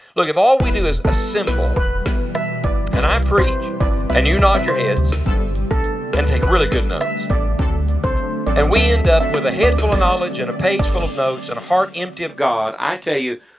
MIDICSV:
0, 0, Header, 1, 6, 480
1, 0, Start_track
1, 0, Key_signature, 1, "major"
1, 0, Tempo, 582524
1, 495, Time_signature, 4, 2, 24, 8
1, 11085, End_track
2, 0, Start_track
2, 0, Title_t, "Steel pan"
2, 0, Program_c, 0, 114
2, 862, Note_on_c, 0, 69, 83
2, 957, Note_off_c, 0, 69, 0
2, 1216, Note_on_c, 0, 71, 77
2, 1322, Note_off_c, 0, 71, 0
2, 1455, Note_on_c, 0, 71, 109
2, 1800, Note_off_c, 0, 71, 0
2, 1936, Note_on_c, 0, 76, 90
2, 2043, Note_off_c, 0, 76, 0
2, 2177, Note_on_c, 0, 74, 84
2, 2283, Note_off_c, 0, 74, 0
2, 2783, Note_on_c, 0, 72, 80
2, 2877, Note_off_c, 0, 72, 0
2, 3135, Note_on_c, 0, 74, 84
2, 3242, Note_off_c, 0, 74, 0
2, 3376, Note_on_c, 0, 76, 89
2, 3482, Note_off_c, 0, 76, 0
2, 3743, Note_on_c, 0, 76, 80
2, 3838, Note_off_c, 0, 76, 0
2, 3857, Note_on_c, 0, 72, 80
2, 4201, Note_off_c, 0, 72, 0
2, 4703, Note_on_c, 0, 69, 86
2, 4797, Note_off_c, 0, 69, 0
2, 5056, Note_on_c, 0, 71, 78
2, 5162, Note_off_c, 0, 71, 0
2, 5297, Note_on_c, 0, 71, 98
2, 5641, Note_off_c, 0, 71, 0
2, 5775, Note_on_c, 0, 76, 91
2, 5882, Note_off_c, 0, 76, 0
2, 6017, Note_on_c, 0, 74, 83
2, 6123, Note_off_c, 0, 74, 0
2, 6622, Note_on_c, 0, 72, 85
2, 6717, Note_off_c, 0, 72, 0
2, 6975, Note_on_c, 0, 74, 78
2, 7082, Note_off_c, 0, 74, 0
2, 7216, Note_on_c, 0, 76, 87
2, 7323, Note_off_c, 0, 76, 0
2, 7583, Note_on_c, 0, 76, 78
2, 7678, Note_off_c, 0, 76, 0
2, 7935, Note_on_c, 0, 74, 83
2, 8042, Note_off_c, 0, 74, 0
2, 8175, Note_on_c, 0, 74, 86
2, 8314, Note_off_c, 0, 74, 0
2, 8894, Note_on_c, 0, 74, 85
2, 9118, Note_off_c, 0, 74, 0
2, 11085, End_track
3, 0, Start_track
3, 0, Title_t, "Synth stab"
3, 0, Program_c, 1, 62
3, 492, Note_on_c, 1, 55, 96
3, 495, Note_on_c, 1, 59, 86
3, 496, Note_on_c, 1, 64, 90
3, 498, Note_on_c, 1, 71, 106
3, 620, Note_off_c, 1, 55, 0
3, 621, Note_off_c, 1, 59, 0
3, 622, Note_off_c, 1, 64, 0
3, 622, Note_off_c, 1, 71, 0
3, 860, Note_on_c, 1, 55, 80
3, 862, Note_on_c, 1, 59, 71
3, 864, Note_on_c, 1, 64, 68
3, 865, Note_on_c, 1, 71, 83
3, 1187, Note_off_c, 1, 55, 0
3, 1188, Note_off_c, 1, 59, 0
3, 1189, Note_off_c, 1, 64, 0
3, 1189, Note_off_c, 1, 71, 0
3, 1213, Note_on_c, 1, 55, 82
3, 1215, Note_on_c, 1, 59, 73
3, 1216, Note_on_c, 1, 64, 73
3, 1218, Note_on_c, 1, 71, 92
3, 1436, Note_off_c, 1, 55, 0
3, 1437, Note_off_c, 1, 59, 0
3, 1438, Note_off_c, 1, 64, 0
3, 1439, Note_off_c, 1, 71, 0
3, 1692, Note_on_c, 1, 55, 79
3, 1694, Note_on_c, 1, 59, 71
3, 1695, Note_on_c, 1, 64, 73
3, 1697, Note_on_c, 1, 71, 88
3, 1820, Note_off_c, 1, 55, 0
3, 1820, Note_off_c, 1, 59, 0
3, 1821, Note_off_c, 1, 64, 0
3, 1822, Note_off_c, 1, 71, 0
3, 2174, Note_on_c, 1, 55, 74
3, 2175, Note_on_c, 1, 59, 71
3, 2177, Note_on_c, 1, 64, 70
3, 2178, Note_on_c, 1, 71, 81
3, 2300, Note_off_c, 1, 55, 0
3, 2301, Note_off_c, 1, 59, 0
3, 2302, Note_off_c, 1, 64, 0
3, 2303, Note_off_c, 1, 71, 0
3, 2414, Note_on_c, 1, 55, 99
3, 2416, Note_on_c, 1, 60, 89
3, 2418, Note_on_c, 1, 64, 89
3, 2420, Note_on_c, 1, 71, 107
3, 2540, Note_off_c, 1, 55, 0
3, 2541, Note_off_c, 1, 60, 0
3, 2542, Note_off_c, 1, 64, 0
3, 2543, Note_off_c, 1, 71, 0
3, 2781, Note_on_c, 1, 55, 82
3, 2782, Note_on_c, 1, 60, 70
3, 2784, Note_on_c, 1, 64, 72
3, 2786, Note_on_c, 1, 71, 86
3, 3107, Note_off_c, 1, 55, 0
3, 3108, Note_off_c, 1, 60, 0
3, 3109, Note_off_c, 1, 64, 0
3, 3110, Note_off_c, 1, 71, 0
3, 3133, Note_on_c, 1, 55, 80
3, 3135, Note_on_c, 1, 60, 73
3, 3137, Note_on_c, 1, 64, 74
3, 3138, Note_on_c, 1, 71, 86
3, 3356, Note_off_c, 1, 55, 0
3, 3357, Note_off_c, 1, 60, 0
3, 3358, Note_off_c, 1, 64, 0
3, 3358, Note_off_c, 1, 71, 0
3, 3373, Note_on_c, 1, 55, 93
3, 3374, Note_on_c, 1, 60, 86
3, 3376, Note_on_c, 1, 64, 85
3, 3377, Note_on_c, 1, 71, 111
3, 3710, Note_off_c, 1, 55, 0
3, 3711, Note_off_c, 1, 60, 0
3, 3712, Note_off_c, 1, 64, 0
3, 3713, Note_off_c, 1, 71, 0
3, 3740, Note_on_c, 1, 55, 77
3, 3742, Note_on_c, 1, 60, 74
3, 3743, Note_on_c, 1, 64, 68
3, 3745, Note_on_c, 1, 71, 85
3, 3853, Note_off_c, 1, 55, 0
3, 3854, Note_off_c, 1, 60, 0
3, 3855, Note_off_c, 1, 64, 0
3, 3855, Note_off_c, 1, 71, 0
3, 4333, Note_on_c, 1, 55, 97
3, 4335, Note_on_c, 1, 59, 91
3, 4337, Note_on_c, 1, 62, 85
3, 4338, Note_on_c, 1, 69, 113
3, 4460, Note_off_c, 1, 55, 0
3, 4461, Note_off_c, 1, 59, 0
3, 4462, Note_off_c, 1, 62, 0
3, 4463, Note_off_c, 1, 69, 0
3, 4701, Note_on_c, 1, 55, 79
3, 4702, Note_on_c, 1, 59, 73
3, 4704, Note_on_c, 1, 62, 73
3, 4705, Note_on_c, 1, 69, 87
3, 5027, Note_off_c, 1, 55, 0
3, 5028, Note_off_c, 1, 59, 0
3, 5029, Note_off_c, 1, 62, 0
3, 5029, Note_off_c, 1, 69, 0
3, 5053, Note_on_c, 1, 55, 81
3, 5055, Note_on_c, 1, 59, 76
3, 5056, Note_on_c, 1, 62, 70
3, 5058, Note_on_c, 1, 69, 88
3, 5276, Note_off_c, 1, 55, 0
3, 5277, Note_off_c, 1, 59, 0
3, 5277, Note_off_c, 1, 62, 0
3, 5278, Note_off_c, 1, 69, 0
3, 5533, Note_on_c, 1, 55, 82
3, 5534, Note_on_c, 1, 59, 72
3, 5536, Note_on_c, 1, 62, 75
3, 5538, Note_on_c, 1, 69, 87
3, 5660, Note_off_c, 1, 55, 0
3, 5661, Note_off_c, 1, 59, 0
3, 5661, Note_off_c, 1, 62, 0
3, 5662, Note_off_c, 1, 69, 0
3, 6013, Note_on_c, 1, 55, 71
3, 6014, Note_on_c, 1, 59, 69
3, 6016, Note_on_c, 1, 62, 70
3, 6018, Note_on_c, 1, 69, 81
3, 6140, Note_off_c, 1, 55, 0
3, 6141, Note_off_c, 1, 59, 0
3, 6142, Note_off_c, 1, 62, 0
3, 6142, Note_off_c, 1, 69, 0
3, 6253, Note_on_c, 1, 54, 94
3, 6255, Note_on_c, 1, 60, 92
3, 6257, Note_on_c, 1, 62, 89
3, 6258, Note_on_c, 1, 69, 108
3, 6380, Note_off_c, 1, 54, 0
3, 6381, Note_off_c, 1, 60, 0
3, 6382, Note_off_c, 1, 62, 0
3, 6382, Note_off_c, 1, 69, 0
3, 6621, Note_on_c, 1, 54, 76
3, 6622, Note_on_c, 1, 60, 72
3, 6625, Note_on_c, 1, 62, 72
3, 6626, Note_on_c, 1, 69, 84
3, 6947, Note_off_c, 1, 54, 0
3, 6948, Note_off_c, 1, 60, 0
3, 6949, Note_off_c, 1, 62, 0
3, 6950, Note_off_c, 1, 69, 0
3, 6974, Note_on_c, 1, 54, 82
3, 6976, Note_on_c, 1, 60, 73
3, 6977, Note_on_c, 1, 62, 73
3, 6979, Note_on_c, 1, 69, 88
3, 7197, Note_off_c, 1, 54, 0
3, 7197, Note_off_c, 1, 60, 0
3, 7198, Note_off_c, 1, 62, 0
3, 7199, Note_off_c, 1, 69, 0
3, 7212, Note_on_c, 1, 54, 97
3, 7214, Note_on_c, 1, 60, 89
3, 7216, Note_on_c, 1, 62, 87
3, 7217, Note_on_c, 1, 69, 105
3, 7550, Note_off_c, 1, 54, 0
3, 7551, Note_off_c, 1, 60, 0
3, 7552, Note_off_c, 1, 62, 0
3, 7553, Note_off_c, 1, 69, 0
3, 7580, Note_on_c, 1, 54, 78
3, 7581, Note_on_c, 1, 60, 70
3, 7583, Note_on_c, 1, 62, 69
3, 7585, Note_on_c, 1, 69, 83
3, 7693, Note_off_c, 1, 54, 0
3, 7694, Note_off_c, 1, 60, 0
3, 7694, Note_off_c, 1, 62, 0
3, 7695, Note_off_c, 1, 69, 0
3, 8171, Note_on_c, 1, 55, 93
3, 8174, Note_on_c, 1, 59, 84
3, 8177, Note_on_c, 1, 62, 85
3, 8179, Note_on_c, 1, 69, 100
3, 8312, Note_off_c, 1, 55, 0
3, 8314, Note_off_c, 1, 59, 0
3, 8315, Note_off_c, 1, 62, 0
3, 8316, Note_off_c, 1, 69, 0
3, 8891, Note_on_c, 1, 55, 88
3, 8894, Note_on_c, 1, 59, 81
3, 8896, Note_on_c, 1, 62, 79
3, 8899, Note_on_c, 1, 69, 99
3, 9074, Note_off_c, 1, 55, 0
3, 9075, Note_off_c, 1, 59, 0
3, 9077, Note_off_c, 1, 62, 0
3, 9079, Note_off_c, 1, 69, 0
3, 11085, End_track
4, 0, Start_track
4, 0, Title_t, "Ambient pad"
4, 0, Program_c, 2, 92
4, 493, Note_on_c, 2, 47, 80
4, 493, Note_on_c, 2, 55, 78
4, 493, Note_on_c, 2, 64, 76
4, 494, Note_on_c, 2, 52, 75
4, 494, Note_on_c, 2, 67, 88
4, 2395, Note_off_c, 2, 47, 0
4, 2395, Note_off_c, 2, 52, 0
4, 2395, Note_off_c, 2, 55, 0
4, 2416, Note_on_c, 2, 48, 85
4, 2416, Note_on_c, 2, 55, 76
4, 4301, Note_off_c, 2, 64, 0
4, 4316, Note_off_c, 2, 48, 0
4, 4336, Note_on_c, 2, 50, 84
4, 4336, Note_on_c, 2, 57, 75
4, 6221, Note_off_c, 2, 67, 0
4, 6223, Note_off_c, 2, 55, 0
4, 6257, Note_on_c, 2, 54, 75
4, 6257, Note_on_c, 2, 60, 72
4, 6257, Note_on_c, 2, 66, 92
4, 8142, Note_off_c, 2, 50, 0
4, 8143, Note_off_c, 2, 57, 0
4, 8157, Note_off_c, 2, 54, 0
4, 8157, Note_off_c, 2, 60, 0
4, 8157, Note_off_c, 2, 66, 0
4, 11085, End_track
5, 0, Start_track
5, 0, Title_t, "Sub bass"
5, 0, Program_c, 3, 38
5, 495, Note_on_c, 3, 28, 107
5, 807, Note_off_c, 3, 28, 0
5, 863, Note_on_c, 3, 31, 94
5, 958, Note_off_c, 3, 31, 0
5, 1215, Note_on_c, 3, 35, 93
5, 1419, Note_off_c, 3, 35, 0
5, 1453, Note_on_c, 3, 28, 105
5, 1657, Note_off_c, 3, 28, 0
5, 2174, Note_on_c, 3, 31, 95
5, 2378, Note_off_c, 3, 31, 0
5, 2415, Note_on_c, 3, 36, 103
5, 2727, Note_off_c, 3, 36, 0
5, 2783, Note_on_c, 3, 35, 92
5, 2879, Note_off_c, 3, 35, 0
5, 3135, Note_on_c, 3, 31, 104
5, 3339, Note_off_c, 3, 31, 0
5, 3375, Note_on_c, 3, 36, 109
5, 3579, Note_off_c, 3, 36, 0
5, 4094, Note_on_c, 3, 38, 92
5, 4298, Note_off_c, 3, 38, 0
5, 4335, Note_on_c, 3, 31, 109
5, 4647, Note_off_c, 3, 31, 0
5, 4704, Note_on_c, 3, 35, 87
5, 4799, Note_off_c, 3, 35, 0
5, 5056, Note_on_c, 3, 38, 95
5, 5259, Note_off_c, 3, 38, 0
5, 5293, Note_on_c, 3, 31, 108
5, 5498, Note_off_c, 3, 31, 0
5, 6015, Note_on_c, 3, 33, 81
5, 6219, Note_off_c, 3, 33, 0
5, 6255, Note_on_c, 3, 38, 107
5, 6567, Note_off_c, 3, 38, 0
5, 6623, Note_on_c, 3, 36, 98
5, 6719, Note_off_c, 3, 36, 0
5, 6975, Note_on_c, 3, 33, 93
5, 7179, Note_off_c, 3, 33, 0
5, 7216, Note_on_c, 3, 38, 112
5, 7419, Note_off_c, 3, 38, 0
5, 7935, Note_on_c, 3, 38, 92
5, 8139, Note_off_c, 3, 38, 0
5, 8174, Note_on_c, 3, 31, 107
5, 8314, Note_off_c, 3, 31, 0
5, 8894, Note_on_c, 3, 31, 100
5, 9118, Note_off_c, 3, 31, 0
5, 11085, End_track
6, 0, Start_track
6, 0, Title_t, "Drums"
6, 495, Note_on_c, 9, 36, 112
6, 495, Note_on_c, 9, 42, 69
6, 577, Note_off_c, 9, 36, 0
6, 577, Note_off_c, 9, 42, 0
6, 737, Note_on_c, 9, 42, 48
6, 819, Note_off_c, 9, 42, 0
6, 863, Note_on_c, 9, 36, 95
6, 945, Note_off_c, 9, 36, 0
6, 973, Note_on_c, 9, 42, 81
6, 1056, Note_off_c, 9, 42, 0
6, 1214, Note_on_c, 9, 38, 117
6, 1216, Note_on_c, 9, 42, 57
6, 1296, Note_off_c, 9, 38, 0
6, 1298, Note_off_c, 9, 42, 0
6, 1453, Note_on_c, 9, 36, 94
6, 1455, Note_on_c, 9, 42, 68
6, 1535, Note_off_c, 9, 36, 0
6, 1537, Note_off_c, 9, 42, 0
6, 1695, Note_on_c, 9, 36, 92
6, 1696, Note_on_c, 9, 38, 116
6, 1697, Note_on_c, 9, 42, 58
6, 1777, Note_off_c, 9, 36, 0
6, 1778, Note_off_c, 9, 38, 0
6, 1779, Note_off_c, 9, 42, 0
6, 1935, Note_on_c, 9, 42, 89
6, 1937, Note_on_c, 9, 37, 98
6, 2018, Note_off_c, 9, 42, 0
6, 2019, Note_off_c, 9, 37, 0
6, 2173, Note_on_c, 9, 42, 61
6, 2175, Note_on_c, 9, 36, 96
6, 2255, Note_off_c, 9, 42, 0
6, 2257, Note_off_c, 9, 36, 0
6, 2415, Note_on_c, 9, 36, 114
6, 2415, Note_on_c, 9, 42, 70
6, 2498, Note_off_c, 9, 36, 0
6, 2498, Note_off_c, 9, 42, 0
6, 2658, Note_on_c, 9, 42, 48
6, 2740, Note_off_c, 9, 42, 0
6, 2783, Note_on_c, 9, 36, 98
6, 2866, Note_off_c, 9, 36, 0
6, 2894, Note_on_c, 9, 42, 82
6, 2977, Note_off_c, 9, 42, 0
6, 3135, Note_on_c, 9, 36, 106
6, 3137, Note_on_c, 9, 42, 53
6, 3217, Note_off_c, 9, 36, 0
6, 3220, Note_off_c, 9, 42, 0
6, 3377, Note_on_c, 9, 42, 66
6, 3459, Note_off_c, 9, 42, 0
6, 3615, Note_on_c, 9, 36, 96
6, 3617, Note_on_c, 9, 42, 58
6, 3698, Note_off_c, 9, 36, 0
6, 3700, Note_off_c, 9, 42, 0
6, 3855, Note_on_c, 9, 42, 85
6, 3857, Note_on_c, 9, 37, 97
6, 3938, Note_off_c, 9, 42, 0
6, 3939, Note_off_c, 9, 37, 0
6, 4093, Note_on_c, 9, 42, 62
6, 4176, Note_off_c, 9, 42, 0
6, 4222, Note_on_c, 9, 38, 121
6, 4304, Note_off_c, 9, 38, 0
6, 4335, Note_on_c, 9, 36, 112
6, 4335, Note_on_c, 9, 42, 70
6, 4417, Note_off_c, 9, 42, 0
6, 4418, Note_off_c, 9, 36, 0
6, 4577, Note_on_c, 9, 42, 48
6, 4659, Note_off_c, 9, 42, 0
6, 4703, Note_on_c, 9, 36, 97
6, 4786, Note_off_c, 9, 36, 0
6, 4814, Note_on_c, 9, 42, 79
6, 4896, Note_off_c, 9, 42, 0
6, 5054, Note_on_c, 9, 38, 109
6, 5055, Note_on_c, 9, 42, 55
6, 5136, Note_off_c, 9, 38, 0
6, 5138, Note_off_c, 9, 42, 0
6, 5293, Note_on_c, 9, 36, 93
6, 5295, Note_on_c, 9, 42, 66
6, 5375, Note_off_c, 9, 36, 0
6, 5378, Note_off_c, 9, 42, 0
6, 5535, Note_on_c, 9, 36, 97
6, 5536, Note_on_c, 9, 38, 113
6, 5537, Note_on_c, 9, 42, 57
6, 5618, Note_off_c, 9, 36, 0
6, 5619, Note_off_c, 9, 38, 0
6, 5619, Note_off_c, 9, 42, 0
6, 5775, Note_on_c, 9, 42, 85
6, 5776, Note_on_c, 9, 37, 96
6, 5857, Note_off_c, 9, 42, 0
6, 5858, Note_off_c, 9, 37, 0
6, 6013, Note_on_c, 9, 42, 63
6, 6015, Note_on_c, 9, 36, 98
6, 6096, Note_off_c, 9, 42, 0
6, 6097, Note_off_c, 9, 36, 0
6, 6255, Note_on_c, 9, 36, 108
6, 6255, Note_on_c, 9, 42, 71
6, 6337, Note_off_c, 9, 42, 0
6, 6338, Note_off_c, 9, 36, 0
6, 6497, Note_on_c, 9, 42, 46
6, 6580, Note_off_c, 9, 42, 0
6, 6623, Note_on_c, 9, 36, 100
6, 6706, Note_off_c, 9, 36, 0
6, 6734, Note_on_c, 9, 42, 83
6, 6816, Note_off_c, 9, 42, 0
6, 6976, Note_on_c, 9, 42, 58
6, 7059, Note_off_c, 9, 42, 0
6, 7216, Note_on_c, 9, 42, 66
6, 7298, Note_off_c, 9, 42, 0
6, 7455, Note_on_c, 9, 36, 96
6, 7456, Note_on_c, 9, 42, 56
6, 7537, Note_off_c, 9, 36, 0
6, 7539, Note_off_c, 9, 42, 0
6, 7695, Note_on_c, 9, 42, 85
6, 7696, Note_on_c, 9, 37, 91
6, 7696, Note_on_c, 9, 38, 67
6, 7777, Note_off_c, 9, 42, 0
6, 7778, Note_off_c, 9, 37, 0
6, 7778, Note_off_c, 9, 38, 0
6, 7933, Note_on_c, 9, 42, 64
6, 8016, Note_off_c, 9, 42, 0
6, 8062, Note_on_c, 9, 38, 120
6, 8144, Note_off_c, 9, 38, 0
6, 8175, Note_on_c, 9, 36, 105
6, 8175, Note_on_c, 9, 38, 83
6, 8257, Note_off_c, 9, 36, 0
6, 8257, Note_off_c, 9, 38, 0
6, 8894, Note_on_c, 9, 36, 112
6, 8894, Note_on_c, 9, 49, 93
6, 8976, Note_off_c, 9, 49, 0
6, 8977, Note_off_c, 9, 36, 0
6, 11085, End_track
0, 0, End_of_file